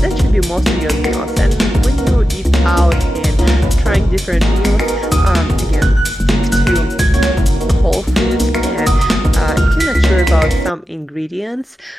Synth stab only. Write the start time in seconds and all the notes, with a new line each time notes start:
0.11 A#3 B3 D#4 F#4 A#4
0.66 A#3 B3 D#4 F#4 A#4
1.04 A#3 B3 D#4 F#4 A#4
1.28 A#3 B3 D#4 F#4 A#4
1.36 A#3 B3 D#4 F#4 A#4
1.75 A#3 B3 D#4 F#4 A#4
1.98 A#3 B3 D#4 F#4 A#4
2.54 B3 C#4 D#4 F4 A#4
2.92 B3 C#4 D#4 F4 A#4
3.39 B3 C#4 D#4 F4 A#4
3.62 B3 C#4 D#4 F4 B4
3.86 B3 C#4 D#4 F4 A#4
4.41 B3 D#4 F#4 G#4 A#4
4.79 B3 D#4 F#4 G#4 A#4
5.03 B3 D#4 F#4 G#4 A#4
5.12 B3 D#4 F#4 G#4 A#4
5.50 B3 D#4 F#4 G#4 A#4
5.73 B3 D#4 F#4 G#4 A#4
6.29 A#3 C#4 E4 F#4 A#4
6.67 A#3 C#4 E4 F#4 A#4
7.14 A#3 C#4 E4 F#4 C#5
7.37 A#3 C#4 E4 F#4 A#4
7.61 A#3 B3 D#4 F#4 A#4
8.16 A#3 B3 D#4 F#4 A#4
8.54 A#3 B3 D#4 F#4 A#4
8.78 A#3 B3 D#4 F#4 A#4
8.87 A#3 B3 D#4 F#4 A#4
9.25 A#3 B3 D#4 F#4 A#4
9.48 A#3 B3 D#4 F#4 A#4
10.04 B3 C#4 D#4 F4 A#4
10.42 B3 C#4 D#4 F4 A#4